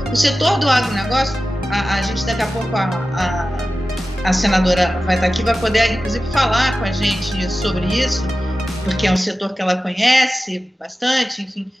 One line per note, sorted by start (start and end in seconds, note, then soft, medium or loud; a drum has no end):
0.00 1.60 F4 medium
0.00 3.16 C5 medium
0.04 1.61 G#1 medium
0.04 3.16 D#3 medium
0.04 0.72 F3 medium
0.04 1.61 G#3 medium
0.04 0.72 A#3 medium
0.04 1.61 C4 medium
0.04 0.73 C4 medium
0.04 1.61 D#4 medium
0.04 0.73 D#4 medium
0.04 1.61 F4 medium
0.04 1.61 G#4 medium
0.04 0.74 G#4 loud
0.04 1.61 D#5 medium
0.04 0.36 F5 medium
0.45 0.67 F5 medium
0.74 1.01 F3 medium
0.74 1.02 A#3 medium
0.74 1.02 C4 medium
0.74 1.02 D#4 medium
0.74 1.02 F4 loud
0.74 0.97 F5 medium
0.84 snare loud
0.84 clap medium
1.02 1.60 F3 medium
1.02 1.60 A#3 medium
1.02 1.61 C4 medium
1.02 1.61 D#4 medium
1.02 1.62 C5 loud
1.02 1.26 D#5 loud
1.34 1.56 C5 loud
1.61 3.18 C2 medium
1.61 2.29 G3 medium
1.61 2.29 A#3 medium
1.61 3.18 A#3 medium
1.61 3.18 C4 medium
1.61 2.30 C4 medium
1.61 3.18 D#4 medium
1.61 2.30 D#4 medium
1.61 3.18 G4 medium
1.61 3.18 G4 loud
1.61 2.31 G4 medium
1.61 3.18 A#4 medium
1.61 3.18 D#5 medium
1.61 1.93 G5 loud
2.02 2.25 G5 medium
2.31 2.59 G3 medium
2.31 2.59 A#3 medium
2.31 2.59 C4 medium
2.31 2.60 D#4 medium
2.31 2.60 G4 loud
2.31 2.54 F5 medium
2.41 snare loud
2.41 clap medium
2.60 2.69 G3 medium
2.60 2.69 A#3 medium
2.60 2.69 C4 medium
2.60 2.69 D#4 medium
2.60 2.70 F4 loud
2.60 2.83 C5 loud
2.70 3.17 G3 medium
2.70 3.17 A#3 medium
2.70 3.18 C4 medium
2.70 3.18 D#4 medium
2.70 3.19 G4 loud
2.92 3.13 C5 medium
3.20 4.75 F1 medium
3.20 4.75 F3 medium
3.20 4.75 G#3 medium
3.20 4.75 C4 medium
3.20 4.75 D#4 medium
3.20 3.30 D#4 medium
3.20 4.75 F4 medium
3.20 4.75 G4 medium
3.20 4.75 G#4 medium
3.20 4.75 D#5 medium
3.20 3.50 D#5 medium
3.20 4.75 G5 medium
3.31 3.98 D#4 medium
3.40 3.56 G4 medium
3.50 3.59 G#4 medium
3.59 3.96 G#4 medium
3.59 3.81 D#5 loud
3.70 3.79 C5 medium
3.79 4.48 C5 medium
3.89 4.17 G4 medium
3.89 4.11 D#5 medium
3.98 4.09 D#4 medium
3.98 snare loud
3.98 clap medium
4.09 4.76 D#4 loud
4.18 4.34 G4 medium
4.18 4.40 C5 medium
4.28 4.37 G#4 medium
4.38 4.74 G#4 medium
4.48 4.57 C5 medium
4.48 4.70 C5 medium
4.57 5.26 C5 medium
4.68 4.96 G4 medium
4.77 6.32 D#1 medium
4.77 6.32 C#3 medium
4.77 6.32 G3 medium
4.77 6.31 C#4 medium
4.77 4.87 D#4 medium
4.77 7.87 F4 loud
4.77 6.31 F4 medium
4.77 6.31 G4 medium
4.77 6.32 C5 medium
4.77 6.31 C5 medium
4.77 6.31 D#5 medium
4.77 5.07 F5 medium
4.87 5.55 D#4 loud
4.96 5.46 G4 medium
5.07 5.16 A#4 medium
5.16 5.85 A#4 medium
5.16 5.38 F5 medium
5.27 5.35 C5 medium
5.35 6.05 C5 loud
5.46 5.75 G4 medium
5.46 5.68 F5 medium
5.55 5.65 D#4 medium
5.55 snare loud
5.55 clap medium
5.66 6.33 D#4 medium
5.75 6.24 G4 medium
5.75 5.97 D#5 medium
5.85 5.94 A#4 medium
5.95 8.07 A#4 medium
6.05 6.14 C5 medium
6.05 6.27 C#5 medium
6.14 6.64 C5 medium
6.25 6.59 G4 medium
6.33 7.89 G#1 medium
6.33 7.89 D#3 medium
6.33 7.89 G#3 medium
6.33 7.89 C4 medium
6.33 7.88 C4 medium
6.33 7.88 D#4 medium
6.33 6.44 D#4 medium
6.33 7.88 F4 medium
6.33 7.88 G#4 medium
6.33 7.88 D#5 medium
6.33 6.64 G#5 loud
6.44 7.11 D#4 medium
6.53 7.03 G#4 medium
6.64 6.72 C5 medium
6.73 7.42 C5 medium
6.73 6.95 G#5 medium
6.83 6.92 D#5 medium
6.92 7.61 D#5 medium
7.03 7.31 G#4 medium
7.03 7.25 G#5 medium
7.12 snare loud
7.12 clap medium
7.22 7.90 D#4 loud
7.31 7.81 G#4 medium
7.31 7.54 G5 medium
7.42 7.51 C5 medium
7.51 8.20 C5 medium
7.62 7.70 D#5 medium
7.62 7.84 F5 loud
7.71 8.40 D#5 medium
7.81 9.16 G#4 medium
7.90 9.16 C2 medium
7.90 9.16 D#3 medium
7.90 9.16 A#3 medium
7.90 9.16 C4 medium
7.90 8.01 D#4 medium
7.90 9.16 D#4 medium
7.90 9.16 G4 medium
7.90 9.16 A#4 medium
7.90 8.20 D#5 loud
7.90 9.16 D#5 medium
8.01 8.69 D#4 loud
8.10 8.60 A#4 medium
8.21 8.29 C5 medium
8.29 9.16 C5 medium
8.29 8.52 D#5 medium
8.40 8.49 D#5 medium
8.49 9.16 D#5 loud
8.60 8.88 A#4 medium
8.60 8.82 D#5 medium
8.69 8.79 D#4 medium
8.69 snare loud
8.69 clap medium
8.80 8.99 D#4 medium
8.88 9.16 A#4 medium
8.88 9.11 C5 loud
8.99 9.08 D#4 medium
9.08 9.16 D#4 medium